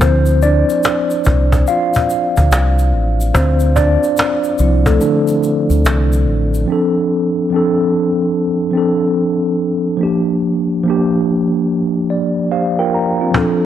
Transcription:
0.01 D2 F3 C4 E4 C5, cajon bass, shaker
0.26 shaker
0.42 D4 D5, cajon slap, shaker
0.70 shaker
0.83 cajon slap, shaker
1.10 shaker
1.24 C2, cajon bass, shaker
1.52 cajon bass, shaker
1.67 F4 F5, cajon slap, shaker
1.94 cajon bass, cajon slap, shaker
2.08 cajon slap, shaker
2.37 D2, cajon bass, shaker
2.51 C2, cajon slap, shaker
2.79 shaker
2.93 A1, cajon slap
3.20 shaker
3.34 D2 C4 C5, cajon bass, shaker
3.60 shaker
3.76 D4 D5, cajon bass, shaker
4.03 shaker
4.17 cajon slap, shaker
4.44 shaker
4.58 C2 F3 C4 E4, cajon slap, shaker
4.86 A3 A4, cajon bass, shaker
5.01 D3 D4, cajon slap, shaker
5.28 cajon slap, shaker
5.42 cajon slap, shaker
5.70 D2, shaker
5.85 C2, cajon slap, shaker
6.12 shaker
6.27 A1, cajon slap
6.54 shaker
6.66 F3 C4
6.70 D4 A4
7.50 F3 C4
7.54 D4 A4
8.71 F3 C4
8.75 D4 A4
9.97 F3 A#3
10.01 D4 G4
10.84 F3 A#3
10.88 D4 G4
12.10 D5
12.51 G4 C5 F5
12.79 F4 A#4 G5
12.94 A#5
13.21 C4 F4
13.31 F3 C4, cajon bass
13.35 D4 A4

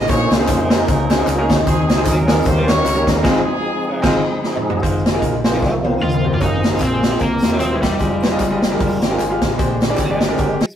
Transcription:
0.08 A#1 A#2 A#3 C#4 D#4 F4 G#4 C5 C#5, kick, closed hi-hat, tambourine
0.31 C#2 C5, snare, closed hi-hat, tambourine
0.39 A#3 C#4 D#4 G#4 C5
0.47 F2 C5, kick, clap, closed hi-hat, tambourine
0.70 A#3 C#4 D#4 G#4 A#4 C5, snare, closed hi-hat, tambourine
0.88 C#2, kick, closed hi-hat, tambourine
1.09 A#3 C#4 D#4 G#4 C5, snare, closed hi-hat, tambourine
1.27 C#2, clap, closed hi-hat, tambourine
1.38 A#3 C#4 D#4 G#4 A#4
1.49 D2, kick, snare, closed hi-hat, tambourine
1.65 D#2 D#3 C4 D#4 G4 G#4 C5, kick, closed hi-hat, tambourine
1.70 G#4
1.88 C#2, snare, closed hi-hat, tambourine
1.97 D#4 G#4 C5
2.06 D#2 D#4 A#4, kick, clap, closed hi-hat, tambourine
2.27 D#4 G#4 A#4, snare, closed hi-hat, tambourine
2.45 D#2 D#3 G3 A#3 C#4 D#4 G4 A4 C5, kick, closed hi-hat, tambourine
2.49 A#4
2.67 A#3 C#4 D#4 G4 A#4 C#5, snare, closed hi-hat, tambourine
2.85 C#2, clap, closed hi-hat, tambourine
2.94 A#3 C#4 D#4 G4 C#5
3.07 D#2 A#4, kick, snare, closed hi-hat, tambourine
3.23 G#1 G#2 F3 G#3 C4 D#4 F4 G4 G#4 C5, kick, snare, crash
3.28 G#4
4.02 G#1 G#3 C4 D#4 F4 C5, kick, snare, crash
4.44 snare
4.57 mid tom
4.70 floor tom
4.82 G#1 G#2 G#3 D#4 F4 C5, kick, closed hi-hat
5.06 snare, closed hi-hat
5.13 G#3 D#4 F4 A#4
5.22 A#1, kick, closed hi-hat
5.43 F3 G#3 A#3 C4 D#4 F4 C5, snare, closed hi-hat
5.62 C2, kick, snare
5.84 C5 F5, high tom
6.01 D#2 F4 A#4 D#5, mid tom
6.14 mid tom
6.24 G4 C5, floor tom
6.33 F4, floor tom
6.41 G#1 G#2 F3 A#3 C4 D#4 F4 G#4 C5, kick, closed hi-hat, tambourine
6.63 snare, closed hi-hat, tambourine
6.72 A#3 F4 G#4 C5
6.80 A#1 C4, kick, clap, closed hi-hat, tambourine
6.92 A#3 F4 G#4 C5
7.03 snare, closed hi-hat, tambourine
7.11 A#3 F4 G#4 C5
7.19 C2 C3 E3 A#3 C4 F#4, kick, clap, closed hi-hat, tambourine
7.24 G4
7.42 E2, snare, closed hi-hat, tambourine
7.52 A#3 E4 G4 C5
7.60 D#1 C4, clap, closed hi-hat, tambourine
7.71 A#3 E4 G4 C5
7.76 G#3
7.82 E1 G3, kick, snare, closed hi-hat, tambourine
7.99 F1 F3 G3 G#3 D#4 F4 G4 D#5, kick, closed hi-hat, tambourine
8.23 snare, closed hi-hat, tambourine
8.31 G#3 F4 G4 D#5
8.40 G1, kick, clap, closed hi-hat, tambourine
8.51 G#3 F4 G4 D#5
8.62 snare, closed hi-hat, tambourine
8.71 G#3 F4 G4 A#4
8.80 F1, kick, clap, closed hi-hat, tambourine
9.02 G#1 G5, snare, closed hi-hat, tambourine
9.10 G#3 F4 G4 A#4
9.18 G#1 G#5, clap, closed hi-hat, tambourine
9.30 G#3 F4 G4 F5
9.41 A1, kick, snare, closed hi-hat, tambourine
9.58 A#1 A#2 D3 G#3 C4 D4 G4 C5, kick, closed hi-hat, tambourine
9.81 snare, closed hi-hat, tambourine
9.89 G#3 D4 G4 D5
9.97 G#1 A#4 D5, kick, clap, closed hi-hat, tambourine
10.10 G#3 D4 G4 D5
10.20 G4 A#4, snare, closed hi-hat, tambourine
10.29 G#3 D4 G4 A#4
10.38 G1 G4, kick, clap, closed hi-hat, tambourine
10.60 snare, closed hi-hat, tambourine

